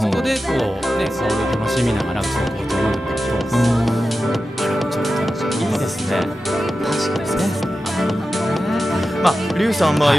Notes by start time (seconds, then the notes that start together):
0.12 C2 C3 G3 C4 E4 G4 C5, kick
0.36 open hi-hat
0.47 G3 C4 E4 C5
0.59 kick
0.82 G3 C4 E4 C5, open hi-hat
1.06 kick
1.18 G3 C4 E4 C5
1.30 open hi-hat
1.53 kick
1.65 G3 C4 E4 C5
1.77 open hi-hat
2.00 G3 C4 E4 A4 C5, kick
2.24 open hi-hat
2.35 G3 C4 E4 C5
2.47 kick
2.70 G3 C4 E4 C5, open hi-hat
2.94 kick
3.05 G3 C4 E4 C5
3.17 open hi-hat
3.41 kick
3.52 G3 C4 E4 C5
3.64 open hi-hat
3.87 G2 D3 G3 A3 B3 D4 G4 A4, kick
4.11 open hi-hat
4.22 G3 B3 D4 A4
4.35 kick
4.57 G3 B3 D4 A4, open hi-hat
4.81 kick
4.92 G3 B3 D4 A4
5.05 open hi-hat
5.28 kick
5.39 G3 B3 D4 A4
5.52 open hi-hat
5.75 G3 B3 D4 F#4 A4, kick
5.99 open hi-hat
6.10 G3 B3 D4 A4
6.22 kick
6.45 G3 B3 D4 A4, open hi-hat
6.69 kick
6.80 G3 B3 D4 A4
6.92 open hi-hat
7.16 kick
7.27 G3 B3 D4 A4
7.39 open hi-hat
7.62 F#2 F#3 A3 D4 A4, kick
7.86 open hi-hat
7.97 F#3 A3 D4 A4
8.10 kick
8.32 F#3 A3 D4 A4, open hi-hat
8.56 kick
8.68 F#3 A3 D4 A4
8.80 open hi-hat
9.03 kick
9.14 F#3 A3 D4 A4
9.27 open hi-hat
9.50 F#3 A3 D4 E4 A4, kick
9.74 open hi-hat
9.85 F#3 A3 D4 A4
9.97 kick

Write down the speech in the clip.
そこでこうね香りを楽しみながらうちの紅茶を飲んでもらうと、あらちょっとこいいの方ですね確かにね。ねあいいね。まあリュウさんまあはい。